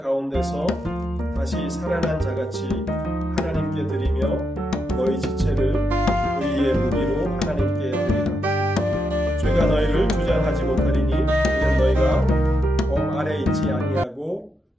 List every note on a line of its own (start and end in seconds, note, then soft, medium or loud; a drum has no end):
0.34 0.81 D2 medium
0.34 0.62 F3 medium
0.34 0.62 F4 medium
0.34 0.62 F5 medium
0.34 high conga soft
0.52 high conga soft
0.68 0.82 A#3 soft
0.68 0.82 A#4 soft
0.68 0.82 D5 soft
0.68 high conga medium
0.85 1.32 D2 medium
0.85 1.13 F3 medium
0.85 1.13 F4 medium
0.85 1.13 F5 medium
1.02 high conga soft
1.19 1.46 A#3 medium
1.19 1.47 A#4 medium
1.19 1.47 D5 medium
1.19 high conga soft
1.35 2.14 D2 medium
1.35 high conga soft
1.52 1.80 F3 medium
1.52 1.80 D#4 medium
1.52 1.80 D#5 medium
1.52 high conga medium
1.69 high conga soft
1.86 2.00 G3 medium
1.86 2.00 G4 medium
1.86 2.01 A#4 medium
1.86 high conga soft
2.03 2.17 D#3 medium
2.03 2.17 D#4 medium
2.03 2.17 D#5 medium
2.03 high conga medium
2.20 2.67 G2 medium
2.20 2.48 G3 medium
2.20 2.48 G4 medium
2.20 2.48 A#4 medium
2.20 high conga soft
2.37 high conga soft
2.53 2.81 G3 medium
2.53 2.81 G4 medium
2.53 2.82 A#4 medium
2.53 high conga soft
2.70 3.49 D2 medium
2.70 high conga medium
2.87 3.01 D#3 medium
2.87 3.01 D#4 medium
2.87 3.02 D#5 medium
2.87 high conga medium
3.05 3.32 F3 medium
3.05 3.32 D#4 medium
3.05 3.32 D#5 medium
3.05 high conga soft
3.21 high conga soft
3.38 3.52 G3 medium
3.38 3.52 G4 medium
3.38 3.52 A#4 medium
3.38 high conga medium
3.54 4.02 G2 medium
3.54 3.83 D#3 medium
3.54 3.83 D#4 medium
3.54 3.83 D#5 medium
3.72 high conga soft
3.89 4.17 G3 medium
3.89 4.17 G4 medium
3.89 4.17 A#4 medium
3.89 high conga soft
4.05 4.84 D2 medium
4.05 high conga soft
4.22 4.50 D3 medium
4.22 4.50 D4 medium
4.22 4.50 D5 medium
4.22 high conga medium
4.39 high conga soft
4.56 4.70 F#3 medium
4.56 4.70 F#4 medium
4.56 4.70 A4 medium
4.56 high conga soft
4.73 4.87 D3 medium
4.73 4.87 D4 medium
4.73 4.87 D5 medium
4.73 high conga medium
4.89 5.36 D2 medium
4.89 5.17 F#3 medium
4.89 5.18 F#4 medium
4.89 5.18 A4 medium
4.89 high conga medium
5.07 high conga medium
5.23 5.51 F#3 medium
5.23 5.51 F#4 medium
5.23 5.52 A4 medium
5.23 low conga medium
5.40 6.18 G1 medium
5.40 low conga medium
5.57 5.71 D3 medium
5.57 5.71 D4 medium
5.57 5.71 D5 medium
5.57 low conga medium
5.74 6.02 D3 medium
5.74 6.02 D4 medium
5.74 6.02 D5 medium
5.74 high conga soft
5.91 6.38 F4 medium
5.91 6.38 F5 loud
5.91 high conga soft
6.07 6.22 F3 soft
6.07 6.22 F4 medium
6.07 6.22 G4 medium
6.07 high conga loud
6.24 6.71 D2 medium
6.24 6.52 F3 medium
6.24 6.52 F4 medium
6.24 6.52 G4 medium
6.41 6.59 D4 medium
6.41 6.60 D5 medium
6.41 high conga soft
6.57 6.72 D3 medium
6.57 6.91 C4 medium
6.57 6.72 D4 medium
6.57 6.92 C5 medium
6.57 6.72 D5 medium
6.57 high conga soft
6.74 7.53 G1 medium
6.74 6.89 F3 medium
6.74 6.89 F4 medium
6.74 6.89 G4 medium
6.74 high conga soft
6.91 7.19 D3 medium
6.91 7.23 A#3 medium
6.91 7.20 D4 medium
6.91 7.23 A#4 medium
6.91 7.20 D5 medium
6.91 high conga medium
7.08 high conga soft
7.25 7.53 F3 medium
7.25 7.53 F4 medium
7.25 7.53 G4 medium
7.25 high conga soft
7.42 high conga medium
7.58 8.06 G2 medium
7.58 7.86 D3 medium
7.58 7.87 D4 medium
7.58 7.87 D5 medium
7.58 high conga soft
7.75 high conga soft
7.92 8.06 F3 medium
7.92 8.24 D4 medium
7.92 8.06 F4 medium
7.92 8.07 G4 medium
7.92 8.24 D5 medium
7.92 high conga soft
8.09 8.87 G2 medium
8.09 8.37 D3 medium
8.09 8.37 D4 medium
8.09 8.37 D5 medium
8.09 high conga medium
8.26 high conga medium
8.43 8.71 D3 medium
8.43 8.71 D4 medium
8.43 8.78 G4 medium
8.43 8.71 D5 medium
8.43 8.79 G5 medium
8.43 high conga soft
8.60 high conga soft
8.76 8.90 F3 medium
8.76 9.10 D4 medium
8.76 8.90 F4 medium
8.76 8.91 G4 soft
8.76 9.10 D5 medium
8.76 high conga medium
8.93 9.40 D2 medium
8.93 9.21 F3 medium
8.93 9.21 F4 medium
8.93 9.21 G4 medium
9.10 9.42 D4 medium
9.10 9.42 D5 medium
9.10 high conga soft
9.26 9.40 D3 medium
9.26 9.41 D4 medium
9.26 9.41 D5 medium
9.26 high conga soft
9.43 10.22 G1 medium
9.43 9.57 F3 medium
9.43 9.75 C4 medium
9.43 9.57 F4 medium
9.43 9.58 G4 medium
9.43 9.75 C5 loud
9.43 high conga soft
9.60 9.88 D3 medium
9.60 9.88 D4 medium
9.60 9.88 D5 medium
9.60 high conga medium
9.77 10.09 A#3 medium
9.77 10.09 A#4 medium
9.77 high conga soft
9.94 10.22 F3 medium
9.94 10.22 F4 medium
9.94 10.22 G4 medium
9.94 high conga soft
10.10 10.91 C4 medium
10.10 10.91 C5 medium
10.10 high conga medium
10.27 10.74 A#1 medium
10.27 10.55 D3 medium
10.27 10.55 D4 medium
10.27 10.55 D5 medium
10.27 high conga soft
10.44 high conga soft
10.61 10.75 F3 medium
10.61 10.75 F4 medium
10.61 10.75 G4 medium
10.61 high conga soft
10.78 11.56 C2 medium
10.78 11.06 D3 medium
10.78 11.06 D4 medium
10.78 11.06 D5 medium
10.78 high conga medium
10.95 high conga medium
11.11 11.39 D#3 medium
11.11 11.39 D#4 medium
11.11 11.40 D#5 medium
11.11 high conga soft
11.28 11.79 D#4 medium
11.28 11.80 D#5 loud
11.28 high conga soft
11.45 11.59 G3 medium
11.45 11.59 G4 medium
11.45 11.60 A#4 medium
11.45 high conga medium
11.61 12.08 C2 medium
11.61 11.89 G3 medium
11.61 11.89 G4 medium
11.61 11.90 A#4 medium
11.77 11.94 D4 medium
11.77 11.95 D5 medium
11.77 high conga soft
11.94 12.09 D#3 medium
11.94 12.23 C4 medium
11.94 12.10 D#4 medium
11.94 12.24 C5 medium
11.94 12.10 D#5 medium
11.94 high conga soft
12.12 12.90 C2 medium
12.12 12.26 G3 medium
12.12 12.26 G4 medium
12.12 12.26 A#4 medium
12.12 high conga soft
12.21 12.30 A3 soft
12.21 12.30 A4 soft
12.28 12.56 D#3 medium
12.28 12.62 A#3 medium
12.28 12.57 D#4 medium
12.28 12.62 A#4 medium
12.28 12.57 D#5 medium
12.28 high conga medium
12.45 high conga soft
12.62 12.90 G3 medium
12.62 12.90 G4 medium
12.62 12.91 A#4 medium
12.62 high conga soft
12.79 high conga medium
12.95 13.43 G2 medium
12.95 13.24 D#3 medium
12.95 13.24 D#4 medium
12.95 13.24 D#5 medium
12.95 high conga soft
13.13 high conga soft
13.29 13.44 G3 medium
13.29 13.44 G4 medium
13.29 13.44 A#4 medium
13.29 high conga soft
13.46 14.04 G2 medium
13.46 13.74 D#3 medium
13.46 13.74 D#4 medium
13.46 13.74 D#5 medium
13.46 high conga medium
13.63 high conga medium
13.80 14.04 D3 medium
13.80 14.04 D4 medium
13.80 14.04 D5 medium
13.80 high conga soft
13.96 14.04 F4 medium
13.96 14.04 F5 medium
13.96 high conga soft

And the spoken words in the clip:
가운데서 다시 살아난 자같이 하나님께 드리며 너희 지체를 의의 무기로 하나님께 드리라. 죄가 너희를 주장하지 못하리니 이는 너희가 법 아래 있지 아니하고